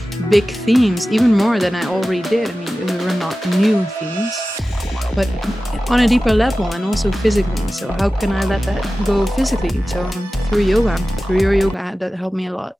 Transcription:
0.00 3.70 E2 medium
0.00 3.70 B2 medium
0.00 3.70 B3 medium
0.00 3.70 E4 medium
0.00 riser medium
0.12 closed hi-hat medium
0.23 0.46 F#4 medium
0.33 kick loud
0.33 snare medium
0.33 closed hi-hat medium
0.55 closed hi-hat soft
0.76 kick medium
0.76 snare medium
0.76 closed hi-hat medium
0.97 1.13 F#4 medium
0.97 open hi-hat medium
1.18 1.34 E5 medium
1.18 kick loud
1.18 snare medium
1.18 closed hi-hat medium
1.39 1.55 D5 medium
1.39 snare medium
1.39 closed hi-hat medium
1.61 kick medium
1.61 snare medium
1.61 closed hi-hat medium
1.82 snare medium
1.82 closed hi-hat medium
1.94 2.02 B4 medium
2.03 2.19 E5 medium
2.03 kick loud
2.03 snare medium
2.03 closed hi-hat medium
2.25 2.41 D5 medium
2.25 snare medium
2.25 closed hi-hat soft
2.46 kick loud
2.46 snare medium
2.46 closed hi-hat medium
2.67 snare medium
2.67 open hi-hat medium
2.78 2.87 B4 medium
2.88 3.04 E5 medium
2.88 kick loud
2.88 snare medium
2.88 closed hi-hat medium
3.00 snare medium
3.10 3.26 D5 medium
3.10 snare medium
3.10 closed hi-hat soft
3.21 snare medium
3.31 3.47 E5 loud
3.31 kick loud
3.31 snare medium
3.31 closed hi-hat medium
3.43 snare medium
3.52 3.68 D5 medium
3.52 snare loud
3.52 open hi-hat medium
3.64 snare medium
3.74 3.90 E5 loud
3.74 reverse cymbal medium
3.95 4.11 E5 loud
4.16 4.32 E5 loud
4.37 4.53 E5 loud
4.59 4.68 E1 loud
4.59 11.74 E3 medium
4.59 11.74 B3 medium
4.59 11.74 B4 medium
4.59 7.98 E5 medium
4.59 kick loud
4.59 closed hi-hat medium
4.59 crash loud
4.59 sub drop medium
4.70 4.90 E1 loud
4.80 closed hi-hat medium
4.91 5.11 B1 loud
5.01 closed hi-hat medium
5.13 5.32 B1 loud
5.23 closed hi-hat medium
5.34 5.75 E1 loud
5.44 snare loud
5.44 clap medium
5.44 closed hi-hat medium
5.65 closed hi-hat medium
5.76 6.17 E1 loud
5.87 closed hi-hat medium
5.98 closed hi-hat soft
6.08 open hi-hat medium
6.19 6.27 E1 loud
6.29 6.49 F#1 loud
6.29 kick loud
6.29 closed hi-hat medium
6.50 6.70 E1 medium
6.50 closed hi-hat medium
6.72 closed hi-hat medium
6.93 7.12 E1 medium
6.93 closed hi-hat medium
7.14 7.34 B1 loud
7.14 snare loud
7.14 clap loud
7.14 closed hi-hat medium
7.26 snare soft
7.35 7.66 E1 medium
7.35 closed hi-hat medium
7.57 closed hi-hat medium
7.68 closed hi-hat soft
7.78 open hi-hat medium
7.89 7.98 E1 loud
7.99 8.09 E1 loud
7.99 11.38 A5 medium
7.99 kick loud
7.99 closed hi-hat medium
8.11 8.30 E1 loud
8.21 closed hi-hat medium
8.32 8.51 B1 loud
8.42 closed hi-hat medium
8.53 8.73 B1 loud
8.63 closed hi-hat medium
8.74 9.15 E1 loud
8.84 snare loud
8.84 clap medium
8.84 closed hi-hat medium
9.06 closed hi-hat soft
9.17 9.58 E1 loud
9.27 closed hi-hat medium
9.38 closed hi-hat soft
9.48 open hi-hat medium
9.59 9.68 E1 loud
9.69 9.89 F#1 loud
9.69 kick loud
9.69 closed hi-hat medium
9.91 10.10 E1 loud
9.91 closed hi-hat soft
10.12 closed hi-hat medium
10.33 10.53 E1 medium
10.33 closed hi-hat medium
10.54 11.17 E1 medium
10.54 snare loud
10.54 clap medium
10.54 closed hi-hat medium
10.66 snare soft
10.76 closed hi-hat soft
10.97 closed hi-hat medium
11.08 closed hi-hat soft
11.18 11.38 F#1 medium
11.18 open hi-hat medium
11.40 11.49 E1 medium
11.40 11.74 E5 medium
11.40 kick loud
11.40 closed hi-hat medium
11.51 11.70 E1 medium
11.61 closed hi-hat medium

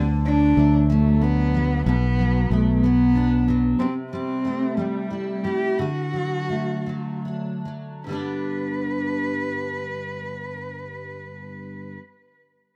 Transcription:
0.00 0.53 D2 medium
0.00 1.86 D3 medium
0.00 1.21 D4 medium
0.25 0.89 F#3 soft
0.25 0.86 D4 medium
0.57 1.82 D2 medium
0.57 1.92 A3 soft
0.90 1.54 F#3 medium
0.90 1.23 A3 medium
1.21 1.86 B3 medium
1.21 1.92 D4 soft
1.54 1.93 F#3 soft
1.86 2.46 B1 medium
1.86 3.78 B2 medium
1.86 2.53 B3 medium
2.19 2.83 F#3 soft
2.50 3.74 B1 medium
2.50 2.85 A3 medium
2.50 3.85 B3 soft
2.83 3.47 F#3 soft
2.83 3.55 B3 medium
3.15 3.85 D4 medium
3.48 3.86 F#3 soft
3.79 5.77 C3 medium
3.79 3.93 C4 medium
4.11 4.76 G3 soft
4.11 4.78 C4 medium
4.45 5.84 A3 soft
4.76 5.45 G3 medium
4.76 5.43 G3 soft
5.10 5.84 E4 soft
5.44 5.84 G3 soft
5.44 5.80 G4 medium
5.78 8.06 D3 medium
5.78 7.25 F#4 medium
6.13 6.85 F#3 soft
6.49 8.10 A3 soft
6.86 7.64 F#3 soft
7.25 8.12 D4 soft
7.65 8.08 F#3 soft
8.04 11.95 G2 soft
8.04 11.97 D3 medium
8.04 11.93 B4 medium
8.08 11.99 G3 medium
8.08 12.01 B3 medium
8.08 12.03 D4 medium

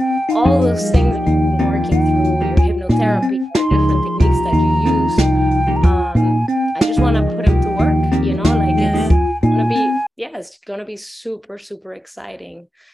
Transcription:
0.00 0.16 C4 medium
0.00 0.33 G5 medium
0.29 0.68 D#4 medium
0.29 0.63 F5 medium
0.29 closed hi-hat medium
0.45 0.73 F2 medium
0.45 0.90 F3 medium
0.45 0.90 A#3 soft
0.45 0.90 D#4 medium
0.45 0.90 G#4 medium
0.61 0.98 D#5 medium
0.61 closed hi-hat medium
0.94 1.08 C2 medium
0.94 1.54 F3 medium
0.94 1.54 A#3 soft
0.94 1.54 D#4 medium
0.94 1.13 F4 medium
0.94 1.54 G4 medium
0.94 1.92 G5 medium
0.94 kick medium
0.94 closed hi-hat medium
1.26 1.82 D#2 medium
1.26 1.46 D#4 medium
1.26 closed hi-hat medium
1.59 2.34 F3 medium
1.59 2.34 A#3 medium
1.59 1.79 C4 medium
1.59 2.34 D#4 soft
1.59 2.34 F4 medium
1.59 closed hi-hat soft
1.91 2.57 D#2 medium
1.91 2.31 D#4 medium
1.91 2.54 G5 medium
1.91 closed hi-hat medium
2.24 closed hi-hat soft
2.41 2.57 F3 medium
2.41 2.58 A#3 medium
2.41 2.58 D#4 soft
2.41 2.58 G4 medium
2.57 2.71 F2 medium
2.57 2.77 F4 medium
2.57 2.66 G#5 medium
2.57 kick medium
2.57 closed hi-hat medium
2.89 3.17 A#2 medium
2.89 3.09 D#4 medium
2.89 3.26 G#5 medium
2.89 snare soft
2.89 closed hi-hat medium
3.22 3.42 C4 medium
3.22 closed hi-hat medium
3.55 3.94 D#4 medium
3.55 4.17 C6 medium
3.55 snare loud
3.55 closed hi-hat medium
3.71 3.99 C#2 medium
3.71 4.16 F3 medium
3.71 4.17 A#3 soft
3.71 4.17 D#4 medium
3.71 4.17 G#4 medium
3.88 closed hi-hat soft
4.20 4.34 C2 medium
4.20 4.80 F3 medium
4.20 4.80 A#3 soft
4.20 4.80 D#4 soft
4.20 4.40 F4 medium
4.20 4.81 G4 medium
4.20 5.20 A#5 medium
4.20 kick medium
4.20 closed hi-hat medium
4.53 5.08 D#2 medium
4.53 4.73 D#4 medium
4.53 closed hi-hat medium
4.86 5.60 F3 medium
4.86 5.60 A#3 soft
4.86 5.05 C4 medium
4.86 5.61 D#4 medium
4.86 5.61 F4 medium
4.86 snare soft
4.86 closed hi-hat soft
5.18 5.84 C2 medium
5.18 5.57 D#4 medium
5.18 5.78 G5 medium
5.18 snare medium
5.18 closed hi-hat medium
5.51 closed hi-hat soft
5.67 5.84 F3 medium
5.67 5.84 A#3 soft
5.67 5.84 D#4 medium
5.67 5.84 G4 medium
5.76 5.85 A#5 medium
5.83 5.98 F2 medium
5.83 6.03 F4 medium
5.83 6.16 G#5 medium
5.83 kick medium
5.83 closed hi-hat medium
6.15 6.43 A#2 medium
6.15 6.36 D#4 medium
6.15 6.47 G#5 medium
6.15 closed hi-hat medium
6.48 6.68 C4 medium
6.48 6.83 G5 medium
6.48 closed hi-hat medium
6.81 7.21 D#4 medium
6.81 7.16 F5 medium
6.81 snare loud
6.81 closed hi-hat medium
6.97 7.26 C#2 medium
6.97 7.43 F3 medium
6.97 7.43 A#3 medium
6.97 7.43 D#4 medium
6.97 7.43 G#4 medium
7.14 7.50 D#5 medium
7.14 closed hi-hat soft
7.46 7.61 C2 medium
7.46 8.06 F3 medium
7.46 8.06 A#3 medium
7.46 8.07 D#4 soft
7.46 7.66 F4 medium
7.46 8.07 G4 medium
7.46 8.19 G5 medium
7.46 kick medium
7.46 closed hi-hat medium
7.79 8.35 D#2 medium
7.79 7.99 D#4 medium
7.79 closed hi-hat medium
8.12 8.87 F3 medium
8.12 8.87 A#3 medium
8.12 8.32 C4 medium
8.12 8.87 D#4 soft
8.12 8.87 G4 medium
8.12 snare soft
8.12 closed hi-hat soft
8.44 9.10 D#2 medium
8.44 8.84 D#4 medium
8.44 9.06 G5 medium
8.44 snare loud
8.44 closed hi-hat medium
8.77 closed hi-hat soft
8.93 9.10 F3 medium
8.93 9.10 A#3 soft
8.93 9.10 D#4 medium
8.93 9.11 G4 medium
9.10 9.24 F2 medium
9.10 9.30 F4 medium
9.10 9.41 G#5 medium
9.10 kick medium
9.10 closed hi-hat medium
9.43 9.71 A#2 medium
9.43 9.63 D#4 medium
9.43 10.07 G#5 medium
9.43 closed hi-hat medium
9.75 9.95 C4 medium
9.75 closed hi-hat medium

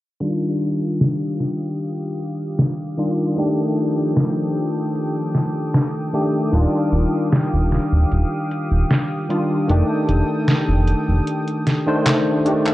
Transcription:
0.21 2.93 D#3 medium
0.21 2.93 G3 medium
0.21 2.94 D4 medium
0.21 2.95 F4 medium
0.21 3.34 G4 medium
0.21 3.34 F5 medium
0.21 12.73 D6 medium
0.21 3.34 D#6 medium
0.21 closed hi-hat medium
0.61 closed hi-hat medium
1.01 snare loud
1.40 snare medium
1.40 closed hi-hat medium
1.80 closed hi-hat medium
2.19 closed hi-hat medium
2.59 snare loud
2.59 closed hi-hat medium
2.97 3.33 D#3 medium
2.97 3.33 G3 medium
2.97 3.33 D4 medium
2.97 3.33 F4 medium
2.97 closed hi-hat medium
3.36 6.09 D#3 medium
3.36 6.51 F3 medium
3.36 6.09 A3 medium
3.36 6.10 D4 medium
3.36 6.10 G4 medium
3.36 6.50 A4 medium
3.36 6.51 G5 medium
3.36 9.66 D#6 medium
3.36 closed hi-hat medium
3.77 closed hi-hat medium
4.17 snare loud
4.17 closed hi-hat medium
4.56 closed hi-hat medium
4.95 closed hi-hat medium
5.35 snare medium
5.35 closed hi-hat medium
5.74 snare loud
5.74 closed hi-hat medium
6.13 6.48 D#3 medium
6.13 6.49 A3 medium
6.13 6.49 D4 medium
6.13 6.49 G4 medium
6.13 closed hi-hat medium
6.52 6.67 D#1 medium
6.52 9.24 D#3 medium
6.52 9.25 G3 medium
6.52 9.25 D4 medium
6.52 9.26 F4 medium
6.52 9.66 G4 medium
6.52 9.66 F5 medium
6.52 closed hi-hat medium
6.92 7.06 D#1 medium
6.92 closed hi-hat medium
7.33 snare loud
7.33 closed hi-hat medium
7.53 7.79 D#1 medium
7.72 snare medium
7.72 closed hi-hat medium
7.92 8.05 D#1 medium
8.11 8.25 D#1 medium
8.11 closed hi-hat medium
8.51 closed hi-hat medium
8.71 8.84 D#1 medium
8.91 snare loud
8.91 closed hi-hat medium
9.29 9.64 D#3 medium
9.29 9.64 G3 medium
9.29 9.65 D4 medium
9.29 9.65 F4 medium
9.29 closed hi-hat medium
9.68 9.83 F1 medium
9.68 11.82 D#3 medium
9.68 11.83 A3 medium
9.68 11.83 D4 medium
9.68 11.84 G4 medium
9.68 12.73 A4 medium
9.68 12.73 G5 medium
9.68 12.73 D#6 medium
9.68 closed hi-hat medium
10.09 10.23 F1 medium
10.09 closed hi-hat medium
10.48 snare loud
10.48 closed hi-hat medium
10.69 10.95 F1 medium
10.88 closed hi-hat medium
11.08 11.21 F1 medium
11.27 closed hi-hat medium
11.48 closed hi-hat soft
11.67 snare medium
11.67 closed hi-hat medium
11.86 12.41 D#3 medium
11.86 12.41 A3 medium
11.86 12.41 D4 medium
11.86 12.42 C5 loud
12.06 snare loud
12.06 clap loud
12.06 closed hi-hat medium
12.45 12.73 D#3 medium
12.45 12.73 A3 medium
12.45 12.73 D4 medium
12.45 12.73 G4 medium
12.45 closed hi-hat medium
12.66 clap medium

